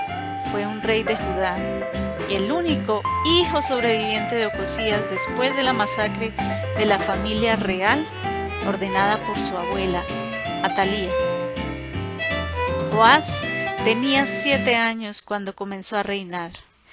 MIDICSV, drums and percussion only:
0, 0, Header, 1, 2, 480
1, 0, Start_track
1, 0, Key_signature, 0, "major"
1, 0, Tempo, 370142
1, 102, Time_signature, 4, 2, 24, 8
1, 19159, End_track
2, 0, Start_track
2, 0, Title_t, "Drums"
2, 99, Note_on_c, 9, 36, 24
2, 102, Note_on_c, 9, 51, 71
2, 228, Note_off_c, 9, 36, 0
2, 232, Note_off_c, 9, 51, 0
2, 579, Note_on_c, 9, 44, 60
2, 579, Note_on_c, 9, 51, 72
2, 580, Note_on_c, 9, 36, 28
2, 709, Note_off_c, 9, 36, 0
2, 709, Note_off_c, 9, 44, 0
2, 709, Note_off_c, 9, 51, 0
2, 899, Note_on_c, 9, 51, 49
2, 1029, Note_off_c, 9, 51, 0
2, 1064, Note_on_c, 9, 36, 23
2, 1070, Note_on_c, 9, 51, 66
2, 1193, Note_off_c, 9, 36, 0
2, 1200, Note_off_c, 9, 51, 0
2, 1542, Note_on_c, 9, 44, 56
2, 1542, Note_on_c, 9, 51, 75
2, 1544, Note_on_c, 9, 36, 23
2, 1671, Note_off_c, 9, 44, 0
2, 1671, Note_off_c, 9, 51, 0
2, 1674, Note_off_c, 9, 36, 0
2, 1866, Note_on_c, 9, 51, 49
2, 1995, Note_off_c, 9, 51, 0
2, 2026, Note_on_c, 9, 36, 21
2, 2028, Note_on_c, 9, 51, 72
2, 2156, Note_off_c, 9, 36, 0
2, 2157, Note_off_c, 9, 51, 0
2, 2509, Note_on_c, 9, 36, 22
2, 2512, Note_on_c, 9, 44, 72
2, 2512, Note_on_c, 9, 51, 75
2, 2639, Note_off_c, 9, 36, 0
2, 2641, Note_off_c, 9, 44, 0
2, 2641, Note_off_c, 9, 51, 0
2, 2834, Note_on_c, 9, 38, 63
2, 2834, Note_on_c, 9, 51, 51
2, 2964, Note_off_c, 9, 38, 0
2, 2964, Note_off_c, 9, 51, 0
2, 2990, Note_on_c, 9, 36, 26
2, 2993, Note_on_c, 9, 51, 73
2, 3120, Note_off_c, 9, 36, 0
2, 3122, Note_off_c, 9, 51, 0
2, 3469, Note_on_c, 9, 44, 56
2, 3469, Note_on_c, 9, 51, 76
2, 3472, Note_on_c, 9, 36, 19
2, 3599, Note_off_c, 9, 44, 0
2, 3599, Note_off_c, 9, 51, 0
2, 3602, Note_off_c, 9, 36, 0
2, 3795, Note_on_c, 9, 51, 51
2, 3925, Note_off_c, 9, 51, 0
2, 3950, Note_on_c, 9, 51, 74
2, 3954, Note_on_c, 9, 36, 23
2, 4079, Note_off_c, 9, 51, 0
2, 4084, Note_off_c, 9, 36, 0
2, 4272, Note_on_c, 9, 36, 67
2, 4402, Note_off_c, 9, 36, 0
2, 4434, Note_on_c, 9, 44, 65
2, 4434, Note_on_c, 9, 51, 77
2, 4435, Note_on_c, 9, 36, 20
2, 4564, Note_off_c, 9, 44, 0
2, 4564, Note_off_c, 9, 51, 0
2, 4565, Note_off_c, 9, 36, 0
2, 4747, Note_on_c, 9, 51, 54
2, 4876, Note_off_c, 9, 51, 0
2, 4913, Note_on_c, 9, 51, 76
2, 4917, Note_on_c, 9, 36, 20
2, 5042, Note_off_c, 9, 51, 0
2, 5047, Note_off_c, 9, 36, 0
2, 5399, Note_on_c, 9, 36, 27
2, 5400, Note_on_c, 9, 44, 63
2, 5400, Note_on_c, 9, 51, 73
2, 5529, Note_off_c, 9, 36, 0
2, 5530, Note_off_c, 9, 44, 0
2, 5530, Note_off_c, 9, 51, 0
2, 5718, Note_on_c, 9, 51, 49
2, 5848, Note_off_c, 9, 51, 0
2, 5880, Note_on_c, 9, 36, 19
2, 5880, Note_on_c, 9, 51, 75
2, 6009, Note_off_c, 9, 36, 0
2, 6010, Note_off_c, 9, 51, 0
2, 6360, Note_on_c, 9, 44, 66
2, 6360, Note_on_c, 9, 51, 81
2, 6361, Note_on_c, 9, 36, 29
2, 6489, Note_off_c, 9, 44, 0
2, 6489, Note_off_c, 9, 51, 0
2, 6491, Note_off_c, 9, 36, 0
2, 6679, Note_on_c, 9, 51, 54
2, 6809, Note_off_c, 9, 51, 0
2, 6836, Note_on_c, 9, 51, 67
2, 6839, Note_on_c, 9, 36, 21
2, 6966, Note_off_c, 9, 51, 0
2, 6969, Note_off_c, 9, 36, 0
2, 7162, Note_on_c, 9, 51, 56
2, 7292, Note_off_c, 9, 51, 0
2, 7315, Note_on_c, 9, 44, 57
2, 7315, Note_on_c, 9, 51, 83
2, 7320, Note_on_c, 9, 36, 19
2, 7445, Note_off_c, 9, 44, 0
2, 7445, Note_off_c, 9, 51, 0
2, 7450, Note_off_c, 9, 36, 0
2, 7644, Note_on_c, 9, 51, 52
2, 7774, Note_off_c, 9, 51, 0
2, 7801, Note_on_c, 9, 36, 29
2, 7802, Note_on_c, 9, 51, 71
2, 7930, Note_off_c, 9, 36, 0
2, 7931, Note_off_c, 9, 51, 0
2, 8280, Note_on_c, 9, 36, 25
2, 8283, Note_on_c, 9, 44, 66
2, 8283, Note_on_c, 9, 51, 87
2, 8409, Note_off_c, 9, 36, 0
2, 8413, Note_off_c, 9, 44, 0
2, 8413, Note_off_c, 9, 51, 0
2, 8592, Note_on_c, 9, 51, 53
2, 8722, Note_off_c, 9, 51, 0
2, 8753, Note_on_c, 9, 38, 59
2, 8882, Note_off_c, 9, 38, 0
2, 8912, Note_on_c, 9, 38, 71
2, 9041, Note_off_c, 9, 38, 0
2, 9065, Note_on_c, 9, 38, 97
2, 9194, Note_off_c, 9, 38, 0
2, 9235, Note_on_c, 9, 38, 58
2, 9235, Note_on_c, 9, 44, 62
2, 9364, Note_off_c, 9, 38, 0
2, 9364, Note_off_c, 9, 44, 0
2, 9555, Note_on_c, 9, 49, 83
2, 9557, Note_on_c, 9, 36, 79
2, 9684, Note_off_c, 9, 49, 0
2, 9686, Note_off_c, 9, 36, 0
2, 9717, Note_on_c, 9, 36, 25
2, 9846, Note_off_c, 9, 36, 0
2, 10192, Note_on_c, 9, 44, 55
2, 10192, Note_on_c, 9, 51, 82
2, 10197, Note_on_c, 9, 36, 21
2, 10322, Note_off_c, 9, 44, 0
2, 10322, Note_off_c, 9, 51, 0
2, 10327, Note_off_c, 9, 36, 0
2, 10512, Note_on_c, 9, 51, 50
2, 10641, Note_off_c, 9, 51, 0
2, 10680, Note_on_c, 9, 36, 28
2, 10682, Note_on_c, 9, 51, 65
2, 10810, Note_off_c, 9, 36, 0
2, 10812, Note_off_c, 9, 51, 0
2, 11160, Note_on_c, 9, 36, 21
2, 11162, Note_on_c, 9, 44, 54
2, 11162, Note_on_c, 9, 51, 71
2, 11290, Note_off_c, 9, 36, 0
2, 11292, Note_off_c, 9, 44, 0
2, 11292, Note_off_c, 9, 51, 0
2, 11477, Note_on_c, 9, 51, 47
2, 11607, Note_off_c, 9, 51, 0
2, 11636, Note_on_c, 9, 51, 67
2, 11638, Note_on_c, 9, 36, 29
2, 11765, Note_off_c, 9, 51, 0
2, 11768, Note_off_c, 9, 36, 0
2, 12117, Note_on_c, 9, 36, 23
2, 12118, Note_on_c, 9, 44, 67
2, 12118, Note_on_c, 9, 51, 78
2, 12246, Note_off_c, 9, 36, 0
2, 12247, Note_off_c, 9, 44, 0
2, 12247, Note_off_c, 9, 51, 0
2, 12440, Note_on_c, 9, 51, 53
2, 12569, Note_off_c, 9, 51, 0
2, 12594, Note_on_c, 9, 51, 71
2, 12595, Note_on_c, 9, 36, 25
2, 12723, Note_off_c, 9, 51, 0
2, 12725, Note_off_c, 9, 36, 0
2, 13071, Note_on_c, 9, 44, 61
2, 13071, Note_on_c, 9, 51, 75
2, 13073, Note_on_c, 9, 36, 25
2, 13200, Note_off_c, 9, 44, 0
2, 13200, Note_off_c, 9, 51, 0
2, 13203, Note_off_c, 9, 36, 0
2, 13389, Note_on_c, 9, 51, 49
2, 13518, Note_off_c, 9, 51, 0
2, 13552, Note_on_c, 9, 51, 67
2, 13553, Note_on_c, 9, 36, 29
2, 13681, Note_off_c, 9, 51, 0
2, 13683, Note_off_c, 9, 36, 0
2, 14033, Note_on_c, 9, 36, 23
2, 14033, Note_on_c, 9, 44, 68
2, 14033, Note_on_c, 9, 51, 71
2, 14162, Note_off_c, 9, 44, 0
2, 14162, Note_off_c, 9, 51, 0
2, 14163, Note_off_c, 9, 36, 0
2, 14350, Note_on_c, 9, 51, 52
2, 14480, Note_off_c, 9, 51, 0
2, 14510, Note_on_c, 9, 51, 76
2, 14513, Note_on_c, 9, 36, 25
2, 14640, Note_off_c, 9, 51, 0
2, 14642, Note_off_c, 9, 36, 0
2, 14989, Note_on_c, 9, 44, 69
2, 14989, Note_on_c, 9, 51, 74
2, 14992, Note_on_c, 9, 36, 26
2, 15119, Note_off_c, 9, 44, 0
2, 15119, Note_off_c, 9, 51, 0
2, 15122, Note_off_c, 9, 36, 0
2, 15316, Note_on_c, 9, 51, 49
2, 15446, Note_off_c, 9, 51, 0
2, 15467, Note_on_c, 9, 51, 68
2, 15472, Note_on_c, 9, 36, 28
2, 15597, Note_off_c, 9, 51, 0
2, 15602, Note_off_c, 9, 36, 0
2, 15949, Note_on_c, 9, 44, 55
2, 15949, Note_on_c, 9, 51, 76
2, 15952, Note_on_c, 9, 36, 29
2, 16078, Note_off_c, 9, 44, 0
2, 16078, Note_off_c, 9, 51, 0
2, 16082, Note_off_c, 9, 36, 0
2, 16270, Note_on_c, 9, 51, 51
2, 16400, Note_off_c, 9, 51, 0
2, 16433, Note_on_c, 9, 48, 57
2, 16562, Note_off_c, 9, 48, 0
2, 16591, Note_on_c, 9, 48, 71
2, 16720, Note_off_c, 9, 48, 0
2, 16744, Note_on_c, 9, 48, 97
2, 16874, Note_off_c, 9, 48, 0
2, 16903, Note_on_c, 9, 38, 59
2, 16903, Note_on_c, 9, 44, 69
2, 17032, Note_off_c, 9, 38, 0
2, 17032, Note_off_c, 9, 44, 0
2, 17215, Note_on_c, 9, 49, 81
2, 17225, Note_on_c, 9, 36, 75
2, 17344, Note_off_c, 9, 49, 0
2, 17355, Note_off_c, 9, 36, 0
2, 17387, Note_on_c, 9, 36, 27
2, 17516, Note_off_c, 9, 36, 0
2, 17860, Note_on_c, 9, 44, 57
2, 17860, Note_on_c, 9, 51, 80
2, 17865, Note_on_c, 9, 36, 30
2, 17990, Note_off_c, 9, 44, 0
2, 17990, Note_off_c, 9, 51, 0
2, 17995, Note_off_c, 9, 36, 0
2, 18179, Note_on_c, 9, 51, 76
2, 18308, Note_off_c, 9, 51, 0
2, 18343, Note_on_c, 9, 36, 23
2, 18472, Note_off_c, 9, 36, 0
2, 18819, Note_on_c, 9, 44, 56
2, 18819, Note_on_c, 9, 51, 80
2, 18823, Note_on_c, 9, 36, 24
2, 18948, Note_off_c, 9, 44, 0
2, 18948, Note_off_c, 9, 51, 0
2, 18952, Note_off_c, 9, 36, 0
2, 19159, End_track
0, 0, End_of_file